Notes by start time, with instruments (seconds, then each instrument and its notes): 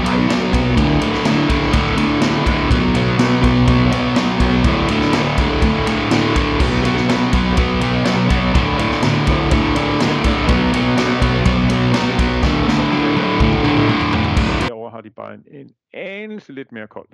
0.03 overdriven electric guitar B2 F#3 B3, ride
0.27 overdriven electric guitar B2 F#3 B3, snare, ride
0.52 overdriven electric guitar B2 F#3 B3, kick, ride
0.76 overdriven electric guitar D2 A2 D3, kick, ride
1.00 overdriven electric guitar D2 A2 D3, ride
1.14 snare
1.24 overdriven electric guitar D2 A2 D3, snare, ride
1.48 overdriven electric guitar D2 A2 D3, kick, ride
1.71 overdriven electric guitar D2 A2 D3, kick, ride
1.96 overdriven electric guitar D2 A2 D3, ride
2.20 overdriven electric guitar D2 A2 D3, snare, ride
2.45 overdriven electric guitar D2 A2 D3, kick, ride
2.69 overdriven electric guitar B2 F#3 B3, kick, ride
2.94 overdriven electric guitar B2 F#3 B3, ride
3.18 overdriven electric guitar B2 F#3 B3, snare, ride
3.41 overdriven electric guitar B2 F#3 B3, kick, ride
3.67 overdriven electric guitar B2 F#3 B3, kick, ride
3.92 overdriven electric guitar B2 F#3 B3, ride
4.16 overdriven electric guitar B2 F#3 B3, snare, ride
4.40 overdriven electric guitar B2 F#3 B3, kick, ride
4.64 overdriven electric guitar D2 A2 D3, kick, ride
4.88 overdriven electric guitar D2 A2 D3, ride
5.01 snare
5.13 overdriven electric guitar D2 A2 D3, snare, ride
5.38 overdriven electric guitar D2 A2 D3, kick, ride
5.62 overdriven electric guitar D2 A2 D3, kick, ride
5.86 overdriven electric guitar D2 A2 D3, ride
6.11 overdriven electric guitar D2 A2 D3, snare, ride
6.36 overdriven electric guitar D2 A2 D3, kick, ride
6.60 overdriven electric guitar B2 F#3 B3, kick, crash
6.84 overdriven electric guitar B2 F#3 B3, ride
6.97 snare
7.09 overdriven electric guitar B2 F#3 B3, snare, ride
7.32 overdriven electric guitar B2 F#3 B3, kick, ride
7.57 overdriven electric guitar B2 F#3 B3, kick, ride
7.80 overdriven electric guitar B2 F#3 B3, ride
8.05 overdriven electric guitar B2 F#3 B3, snare, ride
8.29 overdriven electric guitar B2 F#3 B3, kick, ride
8.53 overdriven electric guitar D2 A2 D3, kick, ride
8.78 overdriven electric guitar D2 A2 D3, ride
8.91 snare
9.02 overdriven electric guitar D2 A2 D3, snare, ride
9.27 overdriven electric guitar D2 A2 D3, kick, ride
9.51 overdriven electric guitar D2 A2 D3, kick, ride
9.76 overdriven electric guitar D2 A2 D3, ride
10.00 overdriven electric guitar D2 A2 D3, snare, ride
10.24 overdriven electric guitar D2 A2 D3, kick, ride
10.48 overdriven electric guitar B2 F#3 B3, kick, ride
10.72 overdriven electric guitar B2 F#3 B3, ride
10.95 overdriven electric guitar B2 F#3 B3, snare, ride
11.20 overdriven electric guitar B2 F#3 B3, kick, ride
11.45 overdriven electric guitar B2 F#3 B3, kick, ride
11.69 overdriven electric guitar B2 F#3 B3, ride
11.93 overdriven electric guitar B2 F#3 B3, snare, ride
12.19 overdriven electric guitar B2 F#3 B3, kick, ride
12.43 overdriven electric guitar D2 A2 D3, kick, snare
12.66 overdriven electric guitar D2 A2 D3, snare
12.90 overdriven electric guitar D2 A2 D3, high tom
13.16 overdriven electric guitar D2 A2 D3, high tom
13.40 overdriven electric guitar D2 A2 D3, kick, mid tom
13.52 mid tom
13.63 overdriven electric guitar D2 A2 D3, mid tom
13.76 mid tom
13.88 overdriven electric guitar D2 A2 D3, mid tom
14.01 floor tom
14.13 overdriven electric guitar D2 A2 D3, floor tom
14.24 floor tom
14.36 overdriven electric guitar D2 A2 D3, kick, crash
14.60 overdriven electric guitar F2 C3 F3, crash